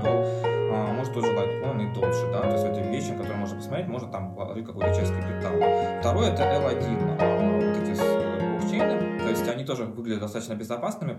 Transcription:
<<
  \new Staff \with { instrumentName = "Upright piano" } { \time 3/4 \key fis \major \tempo 4 = 76 << { cis''8 ais'4 ais'4 b'8 | cis''2~ cis''8 r8 | dis''4 eis''4 fis''4 | dis''4 cis''4 dis''4 | } \\ { fis'4. r4. | eis'2~ eis'8 r8 | <gis' ais'>4 <gis' ais'>4 <ais' cis''>4 | <gis' ais'>4 <gis' ais'>4 <gis' ais'>4 | } >> }
  \new Staff \with { instrumentName = "Steel-string acoustic guitar" } { \time 3/4 \key fis \major << { r8 gis'8 cis'2 | r8 eis'8 cis'2 | r8 cis'16 gis'16 ais'16 cis'8. cis'16 gis'8. | r8 cis'16 eis'16 ais'16 cis'8. cis'16 eis'16 ais'16 cis'16 | } \\ { ais,2 b,8 ais,8 | gis,2. | fis,16 fis4~ fis16 fis,16 fis8. cis16 dis16 | eis16 gis4~ gis16 eis16 gis4~ gis16 | } >> }
>>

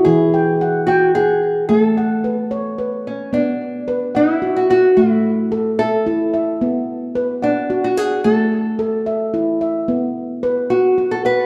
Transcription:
<<
  \new Staff \with { instrumentName = "Handpan" } { \time 6/8 \key b \dorian \tempo 4. = 73 << { r8 g''8 fis''4 fis''4~ | fis''8 fis''8 b'4 b'4~ | b'8 r4 fis''4 fis''8~ | fis''8 r4 e''4 e''8~ |
e''8 r4 fis''4 fis''8~ | fis''8 r4 e''4 e''8~ | e''8 r4 fis''4 fis''8 | } \\ { e'4 r8 g''4 r8 | a4 r8 cis''4 r8 | b4 b'4 fis'4 | a4 a'4 e'4 |
r4 b'4 fis'4 | a4 a'4 e'4 | r4 b'4 fis'4 | } >> }
  \new Staff \with { instrumentName = "Handpan" } { \time 6/8 \key b \dorian e2. | r2. | r2. | r2. |
b2. | r2. | b2. | }
  \new Staff \with { instrumentName = "Nylon-string guitar" } { \time 6/8 \key b \dorian gis'4. fis'8 gis'4 | a'2~ a'8 cis'8 | d'4. e'8. fis'16 fis'8 | e'4 r8 a'4 r8 |
r4. d'8. fis'16 gis'8 | a'2~ a'8 r8 | r4. fis'8. a'16 b'8 | }
>>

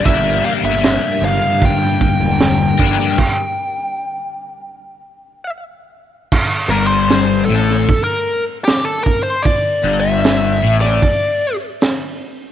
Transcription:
<<
  \new Staff \with { instrumentName = "Lead electric guitar" } { \time 4/4 \key g \dorian \tempo 4 = 77 e''8 f''16 e''8. f''8 g''2~ | g''2. r4 | r8 bes'16 c''8. a'8. bes'8 r16 g'16 a'16 bes'16 c''16 | d''8. e''4 d''4 r4 r16 | }
  \new Staff \with { instrumentName = "String machine" } { \time 4/4 \key g \dorian <g d' bes'>1 | r1 | r1 | r1 | }
  \new Staff \with { instrumentName = "Overdriven electric guitar" } { \clef bass \time 4/4 \key g \dorian <g, d g bes d' bes'>2.~ <g, d g bes d' bes'>8 <g, d g bes d' bes'>8 | r1 | r8 g,4 a,8 r2 | r8 g,4 a,8 r2 | }
  \new Staff \with { instrumentName = "Fingered electric bass" } { \clef bass \time 4/4 \key g \dorian g,,8 r16 g,,8 r16 g,,16 r16 g,8 r16 e,,8. g,,16 r16 | r1 | r8 g,,4 a,,8 r2 | r8 g,,4 a,,8 r2 | }
  \new DrumStaff \with { instrumentName = "Drums" } \drummode { \time 4/4 <hho bd>8 hho8 <hho sn>8 hho8 <hho bd>8 <hho bd>8 <hho sn>8 <hho bd>8 | <cymc bd>4 r4 r4 r4 | <cymc bd>4 <hho sn>8 sn16 sn16 <hho bd>4 <hho sn>8 bd8 | <hho bd>4 <hho sn>8. sn16 <hho bd>4 <hho sn>4 | }
>>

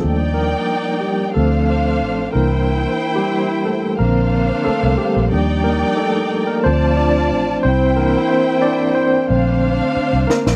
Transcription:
<<
  \new Staff \with { instrumentName = "String section" } { \time 4/4 \key ees \lydian \tempo 4 = 91 <ees' d'' g''>2 <d' c'' f''>4. <e' c'' g''>8~ | <e' c'' g''>2 <d' c'' f''>2 | <ees' d'' g''>2 <f' d'' a''>4. <e' c'' g''>8~ | <e' c'' g''>2 <d' c'' f''>2 | }
  \new Staff \with { instrumentName = "Tine electric piano" } { \time 4/4 \key ees \lydian <a a'>8 <bes bes'>4 <g g'>8 a'4. bes'8~ | bes'8. <g g'>8. <a a'>8 <bes bes'>4 <a a'>8 <g g'>8~ | <g g'>8 <bes bes'>8 <a a'>8. <bes bes'>16 c''8 <d' d''>4 <c' c''>8 | bes'8 <c' c''>8 <d' d''>8 <c' c''>2 <bes bes'>8 | }
  \new Staff \with { instrumentName = "Tine electric piano" } { \time 4/4 \key ees \lydian <f g d'>2 <f a c'>4. <e bes d'>8 | r2 <d f c'>2 | <f g d'>8 r4. <f a c'>4. r8 | <e bes d'>4. r8 <d a c'>4. r8 | }
  \new Staff \with { instrumentName = "Fingered electric bass" } { \clef bass \time 4/4 \key ees \lydian ees,4 r4 d,4 a,,8 c,8~ | c,8 r4. bes,,4 r16 c,16 r16 bes,,16 | ees,4 r4 d,4 a,,8 c,8~ | c,8 r4. bes,,4 r16 c,16 r16 bes,,16 | }
  \new DrumStaff \with { instrumentName = "Drums" } \drummode { \time 4/4 r4 r4 r4 r4 | r4 r4 r4 r4 | r4 r4 r4 r4 | r4 r4 r4 r8 sn16 sn16 | }
>>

